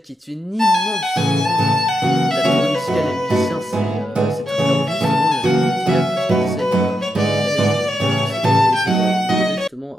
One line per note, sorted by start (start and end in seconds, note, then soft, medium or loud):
0.60 0.76 A5 loud
0.74 1.04 G#5 medium
1.03 1.18 F#5 medium
1.16 1.39 A2 medium
1.16 1.39 C#3 medium
1.16 1.39 E3 medium
1.16 1.39 A3 medium
1.16 1.39 C#4 medium
1.16 1.39 G#4 medium
1.16 1.47 G#5 medium
1.45 1.90 A5 loud
1.58 1.71 A2 medium
1.58 1.71 C#3 medium
1.58 1.71 E3 medium
1.58 1.71 A3 medium
1.58 1.71 C#4 medium
1.58 1.72 G#4 medium
1.88 2.32 F#5 medium
2.02 2.25 F#2 medium
2.02 2.25 C#3 medium
2.02 2.25 E3 medium
2.02 2.25 A#3 medium
2.02 2.25 C#4 medium
2.02 2.25 F#4 medium
2.31 2.47 E5 loud
2.44 2.56 F#2 medium
2.44 2.56 C#3 medium
2.44 2.57 E3 medium
2.44 2.57 A#3 medium
2.44 2.57 C#4 medium
2.44 2.57 F#4 medium
2.44 2.76 C#5 medium
2.75 4.02 B4 medium
2.87 3.10 F#2 soft
2.87 3.10 B2 medium
2.87 3.10 F#3 medium
2.87 3.10 A3 medium
2.87 3.10 D#4 medium
2.87 3.11 F#4 medium
3.30 3.42 F#2 medium
3.30 3.42 B2 medium
3.30 3.42 F#3 medium
3.30 3.42 A3 medium
3.30 3.42 D#4 medium
3.30 3.43 F#4 medium
3.73 3.95 G#2 medium
3.73 3.96 D3 medium
3.73 3.95 G#3 medium
3.73 3.96 B3 medium
3.73 3.96 E4 medium
3.73 3.96 G#4 medium
4.15 4.28 G#2 medium
4.15 4.28 D3 medium
4.15 4.28 G#3 medium
4.15 4.28 B3 medium
4.15 4.28 E4 medium
4.15 4.28 G#4 medium
4.47 4.85 C#5 medium
4.58 4.81 A2 medium
4.58 4.81 C#3 medium
4.58 4.81 E3 soft
4.58 4.81 A3 medium
4.58 4.81 C#4 soft
4.58 4.82 G#4 medium
4.89 5.05 E5 medium
5.01 5.13 A2 medium
5.01 5.13 C#3 medium
5.01 5.13 E3 medium
5.01 5.13 A3 medium
5.01 5.13 C#4 medium
5.01 5.13 G#4 medium
5.01 5.33 A5 medium
5.32 5.47 G#5 medium
5.43 5.66 F#2 medium
5.43 5.66 C#3 medium
5.43 5.66 E3 medium
5.43 5.67 A#3 medium
5.43 5.66 C#4 medium
5.43 5.67 F#4 medium
5.43 5.90 F#5 medium
5.86 5.98 F#2 medium
5.86 5.98 C#3 medium
5.86 5.99 E3 medium
5.86 5.99 A#3 medium
5.86 5.99 C#4 medium
5.86 5.99 F#4 medium
5.86 6.19 E5 medium
6.17 6.30 C#5 medium
6.29 6.52 F#2 medium
6.29 6.52 B2 medium
6.29 6.52 F#3 medium
6.29 6.52 A3 medium
6.29 6.52 D#4 medium
6.29 6.52 F#4 medium
6.29 6.43 B4 medium
6.59 6.98 B4 medium
6.71 6.84 F#2 medium
6.71 6.84 B2 medium
6.71 6.84 F#3 medium
6.71 6.84 A3 medium
6.71 6.85 D#4 medium
6.71 6.84 F#4 medium
7.02 7.08 C#5 medium
7.15 7.38 G#2 medium
7.15 7.38 D3 medium
7.15 7.38 G#3 medium
7.15 7.38 B3 medium
7.15 7.38 E4 medium
7.15 7.38 G#4 medium
7.15 7.90 D5 medium
7.58 7.70 G#2 medium
7.58 7.70 D3 medium
7.58 7.70 G#3 medium
7.58 7.70 B3 medium
7.58 7.70 E4 medium
7.58 7.70 G#4 medium
7.88 8.30 C#5 medium
8.00 8.23 A2 medium
8.00 8.23 C#3 medium
8.00 8.23 E3 medium
8.00 8.24 A3 medium
8.00 8.24 C#4 medium
8.00 8.24 G4 medium
8.32 8.46 E5 medium
8.43 8.55 A2 medium
8.43 8.56 C#3 medium
8.43 8.56 E3 medium
8.43 8.56 A3 medium
8.43 8.56 C#4 medium
8.43 8.56 G4 medium
8.43 8.73 A5 medium
8.74 8.86 G5 medium
8.86 9.09 B2 medium
8.86 9.09 F#3 medium
8.86 9.10 A3 medium
8.86 9.10 D#4 medium
8.86 9.09 F#4 medium
8.86 9.31 F#5 medium
9.29 9.41 B2 medium
9.29 9.41 F#3 medium
9.29 9.41 A3 medium
9.29 9.42 D#4 medium
9.29 9.42 F#4 medium
9.29 9.58 D#5 medium
9.59 9.68 C#5 medium